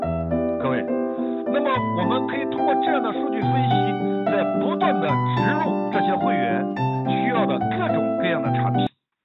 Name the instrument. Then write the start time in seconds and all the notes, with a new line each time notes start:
grand piano
0.02 E2 E5
0.31 B3 E4 G4 D5
0.60 B3 E4 G4
0.88 B3 E4 G4 C5
1.18 B3 E4 G4
1.46 B3 E4 G4 D5
1.74 A2 B5
2.02 C4 E4 G4 A5
2.32 C4 E4 G4
2.58 C4 E4 G4 G5
2.86 C4 E4 G4 F#5
3.14 C4 E4 G4
3.42 B2 G5
3.71 G3 D4 G4 F#5
4.00 G3 D4 G4
4.26 G3 D4 G4 E5
4.54 G3 D4 G4
4.81 G3 D4 G4 F#5
5.09 B2 B5
5.37 G3 D4 F4 A5
5.65 G3 D4 F4
5.93 G3 D4 F4 G5
6.21 G3 D4 F4 F5
6.49 G3 D4 F4
6.76 C3 A5
7.05 G3 C4 E4 G5
7.35 G3 C4 E4
7.61 A2 F#5
7.89 A3 C4 E4 E5
8.17 A3 C4 E4
8.45 B2 G5
8.74 G3 B3 D4 F#5